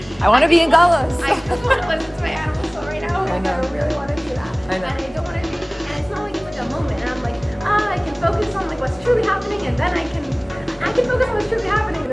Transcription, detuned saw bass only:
0.00 0.18 F#1 loud
0.20 1.63 G#1 loud
1.64 3.07 G#1 loud
3.09 4.52 B1 medium
4.53 5.61 F#1 loud
5.62 5.97 G#1 medium
5.98 7.41 G#1 loud
7.43 8.86 G#1 loud
8.87 10.30 B1 medium
10.32 11.40 F#1 medium
11.40 11.75 G#1 medium
11.76 12.06 G#1 loud

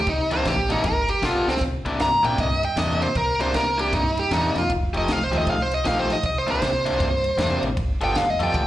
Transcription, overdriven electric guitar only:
0.31 0.54 C3 medium
0.31 0.53 E3 medium
0.31 0.53 A#3 medium
0.31 0.53 D4 medium
0.69 0.85 C3 medium
0.69 0.84 E3 medium
0.69 0.84 A#3 medium
0.69 0.84 D4 loud
1.22 1.51 G3 medium
1.22 1.51 B3 loud
1.22 1.52 F4 medium
1.22 1.52 A4 medium
1.85 2.08 C3 medium
1.85 2.07 A#3 medium
1.85 2.07 D4 medium
1.85 2.07 E4 medium
2.23 2.46 C3 medium
2.23 2.46 A#3 medium
2.23 2.46 D4 medium
2.23 2.45 E4 loud
2.76 3.05 C3 medium
2.76 3.06 A#3 loud
2.76 3.06 D4 loud
2.76 3.06 E4 medium
3.40 3.62 C3 medium
3.40 3.62 A#3 medium
3.40 3.62 D4 medium
3.40 3.61 E4 loud
3.78 4.00 C3 medium
3.78 4.00 A#3 medium
3.78 4.00 D4 loud
3.78 4.00 E4 loud
4.31 4.60 C3 loud
4.31 4.60 A#3 loud
4.31 4.60 D4 loud
4.31 4.60 E4 loud
4.93 5.16 F3 medium
4.93 5.16 A3 medium
4.93 5.15 D#4 medium
4.93 5.15 G4 loud
5.32 5.54 F3 medium
5.32 5.54 A3 medium
5.32 5.54 D#4 medium
5.32 5.54 G4 medium
5.84 6.13 F3 medium
5.84 6.13 A3 medium
5.84 6.14 D#4 loud
5.84 6.14 G4 medium
6.47 6.69 C3 medium
6.47 6.69 A#3 medium
6.47 6.69 D4 medium
6.47 6.69 E4 loud
6.86 7.08 C3 medium
6.86 7.08 A#3 medium
6.86 7.07 D4 medium
6.86 7.07 E4 loud
7.38 7.67 C3 medium
7.38 7.67 A#3 medium
7.38 7.67 D4 medium
7.38 7.67 E4 medium
8.01 8.23 G3 medium
8.01 8.23 B3 medium
8.01 8.23 F4 medium
8.01 8.23 A4 loud
8.40 8.62 G3 medium
8.40 8.62 B3 medium
8.40 8.62 F4 medium
8.40 8.61 A4 medium

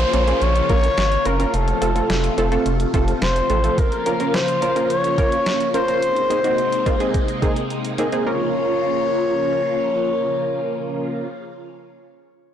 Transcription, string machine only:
0.00 1.51 C#3 medium
0.00 1.51 F3 medium
0.00 1.51 A#3 medium
0.00 3.74 F4 medium
1.54 3.76 C3 medium
1.54 5.98 F3 medium
1.54 3.76 A3 medium
3.78 6.00 C#3 medium
3.78 8.23 A#3 medium
3.78 6.00 F4 medium
6.03 8.24 C3 medium
6.03 8.24 G#3 medium
6.03 8.24 D#4 medium
8.26 11.27 C#3 medium
8.26 11.27 F3 medium
8.26 11.27 A#3 medium
8.26 11.27 F4 medium

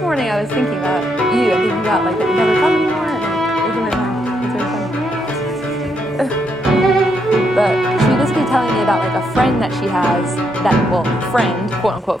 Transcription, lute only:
0.00 0.10 D3 medium
0.00 0.11 A3 medium
0.17 0.44 D3 medium
0.17 0.45 A3 medium
0.50 0.78 D3 medium
0.50 0.79 A3 medium
0.84 0.98 D3 medium
0.84 0.99 A3 medium
1.01 1.15 D3 medium
1.01 1.16 A3 medium
1.18 1.46 A2 medium
1.18 1.46 E3 medium
1.52 1.66 A2 medium
1.52 1.67 E3 medium
1.68 1.83 A2 medium
1.68 1.84 E3 medium
1.84 2.13 A2 medium
1.84 2.14 E3 medium
2.20 2.34 A2 medium
2.20 2.35 E3 medium
2.36 2.51 A2 medium
2.36 2.52 E3 medium
2.54 2.82 A2 medium
2.54 2.83 E3 medium
2.88 3.16 A2 medium
2.88 3.17 E3 medium
3.22 3.50 A2 medium
3.22 3.51 E3 medium
3.56 3.71 A2 medium
3.56 3.71 E3 medium
3.73 3.88 A2 medium
3.73 3.88 E3 medium
3.90 4.18 B2 medium
3.90 4.19 F#3 medium
4.26 4.39 B2 medium
4.26 4.40 F#3 medium
4.42 4.56 B2 medium
4.42 4.57 F#3 medium
4.59 4.87 B2 medium
4.59 4.87 F#3 medium
4.93 5.07 B2 medium
4.93 5.08 F#3 medium
5.11 5.25 B2 medium
5.11 5.25 F#3 medium
5.28 5.55 D3 medium
5.28 5.56 A3 medium
5.62 5.89 D3 medium
5.62 5.90 A3 medium
5.96 6.23 D3 medium
5.96 6.24 A3 medium
6.30 6.44 D3 medium
6.30 6.44 A3 medium
6.47 6.60 D3 medium
6.47 6.61 A3 medium
6.64 6.91 B2 medium
6.64 6.92 F#3 medium
6.98 7.11 B2 medium
6.98 7.12 F#3 medium
7.15 7.28 B2 medium
7.15 7.29 F#3 medium
7.31 7.59 B2 medium
7.31 7.59 F#3 medium
7.65 7.79 B2 medium
7.65 7.80 F#3 medium
7.83 7.97 B2 medium
7.83 7.97 F#3 medium
8.00 8.27 B2 medium
8.00 8.28 F#3 medium
8.34 8.47 B2 medium
8.34 8.48 F#3 medium
8.51 8.64 B2 medium
8.51 8.65 F#3 medium
8.68 8.95 B2 medium
8.68 8.96 F#3 medium
9.02 9.29 B2 medium
9.02 9.30 F#3 medium
9.36 9.63 B2 medium
9.36 9.64 F#3 medium
9.70 9.83 B2 medium
9.70 9.84 F#3 medium
9.86 10.00 B2 medium
9.86 10.01 F#3 medium
10.03 10.30 B2 medium
10.03 10.31 F#3 medium
10.37 10.50 B2 medium
10.37 10.51 F#3 medium
10.54 10.68 B2 medium
10.54 10.68 F#3 medium
10.71 10.98 B2 loud
10.71 10.99 F#3 loud
11.04 11.18 B2 medium
11.04 11.19 F#3 medium
11.20 11.35 B2 medium
11.20 11.35 F#3 medium
11.38 11.65 B2 loud
11.38 11.66 F#3 loud
11.71 11.98 B2 medium
11.71 11.98 F#3 medium

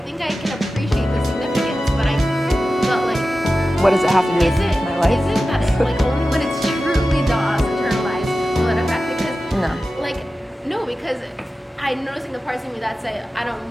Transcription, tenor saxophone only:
1.57 1.73 E4 medium
1.72 2.05 C#4 medium
2.03 2.20 D4 medium
2.18 2.50 E4 medium
2.49 3.15 F#4 loud
3.14 3.76 E4 medium
3.76 4.41 F#4 medium
4.40 4.72 E4 medium
4.73 5.65 C#4 medium
6.67 6.80 E4 medium
6.82 7.15 C#4 medium
7.14 7.29 D4 medium
7.30 7.63 E4 medium
7.61 8.24 F#4 medium
8.26 8.85 F#4 medium
8.88 9.48 E4 medium
9.52 9.81 G#4 medium
9.85 10.76 F#4 medium

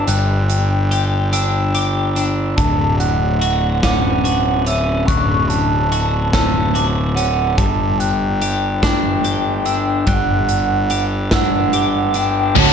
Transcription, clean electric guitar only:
0.00 1.32 D4 medium
0.00 0.90 G4 medium
0.08 2.17 G2 medium
0.91 1.73 G4 medium
1.33 2.16 D4 medium
1.75 2.58 G4 medium
2.16 3.83 D4 soft
2.58 4.67 D2 medium
3.41 4.24 F#4 medium
3.83 4.65 C#4 medium
4.25 5.91 F#4 medium
4.66 6.32 C#4 soft
5.08 7.17 D2 medium
5.92 6.74 F#4 medium
6.34 7.15 C#4 medium
6.75 7.61 F#4 medium
7.16 7.58 C#4 medium
7.58 9.66 G2 medium
8.42 9.24 G4 medium
8.83 9.65 D4 medium
9.25 10.90 G4 medium
9.66 11.31 D4 soft
10.08 12.15 G2 medium
10.91 11.72 G4 medium
11.32 12.14 D4 medium
11.73 12.56 G4 medium
12.16 12.57 D4 soft
12.57 12.73 D2 medium

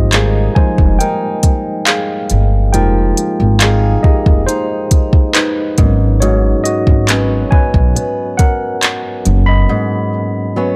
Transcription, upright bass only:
0.00 0.47 G#1 medium
0.56 muted upright bass stroke soft
0.79 0.97 F1 medium
2.31 2.74 G1 medium
2.74 3.11 F1 loud
3.40 3.95 G#1 medium
4.04 muted upright bass stroke soft
4.26 4.45 F1 medium
5.78 6.52 G#1 medium
6.87 7.43 G#1 medium
7.52 muted upright bass stroke soft
7.74 7.93 B1 medium
9.26 9.63 F#1 medium

